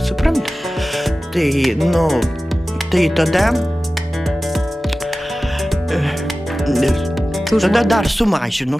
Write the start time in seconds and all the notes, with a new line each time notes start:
Already playing: D3 D4 F#4
0.06 shaker
0.18 E2, kick
0.35 A3, closed hi-hat, shaker
0.48 finger snap, closed hi-hat, shaker
0.64 F#3, shaker
0.77 D3, kick
0.93 D3, closed hi-hat, shaker
1.06 E2 E3, kick, closed hi-hat, shaker
1.22 E4, shaker
1.51 closed hi-hat, shaker
1.64 finger snap, closed hi-hat, shaker
1.80 G3, shaker
1.93 E3, kick, closed hi-hat
2.09 E3, closed hi-hat, shaker
2.22 E2 G4, kick, closed hi-hat, shaker
2.39 shaker
2.51 kick
2.67 A3, closed hi-hat, shaker
2.81 finger snap, closed hi-hat, shaker
2.96 G3, shaker
3.09 E3
3.25 E3, closed hi-hat, shaker
3.38 E2 D3, kick, closed hi-hat, shaker
3.43 closed hi-hat
3.47 closed hi-hat
3.51 D4, closed hi-hat
3.55 closed hi-hat, shaker
3.58 closed hi-hat
3.62 closed hi-hat
3.84 closed hi-hat, shaker
3.97 finger snap, closed hi-hat, shaker
4.13 E3, shaker
4.26 D3, kick, closed hi-hat
4.42 D3, closed hi-hat, shaker
4.46 shaker
4.49 shaker
4.52 E4, kick, closed hi-hat, shaker
4.55 shaker
4.63 shaker
4.67 shaker
4.71 shaker
4.84 kick
5.00 D3, closed hi-hat, shaker
5.13 finger snap, closed hi-hat, shaker
5.29 B3, shaker
5.42 D2 B3, kick
5.59 G3, closed hi-hat, shaker
5.72 E2 D3 E3 D4 G4, kick, closed hi-hat, shaker
5.88 D4, shaker
6.17 closed hi-hat, shaker
6.30 finger snap, closed hi-hat, shaker
6.46 E3, shaker
6.59 D3, kick, closed hi-hat
6.75 D3, closed hi-hat, shaker
6.79 shaker
6.84 E2, closed hi-hat, shaker
6.88 E4, kick, shaker
6.98 shaker
7.05 shaker
7.17 kick
7.34 G3, closed hi-hat, shaker
7.47 finger snap, closed hi-hat, shaker
7.63 E3, shaker
7.76 D3
7.92 E3, closed hi-hat
8.04 F#3 C5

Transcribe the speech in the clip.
supranta. Tai, nu, tai tada. Tų Tada žmonių- dar sumažino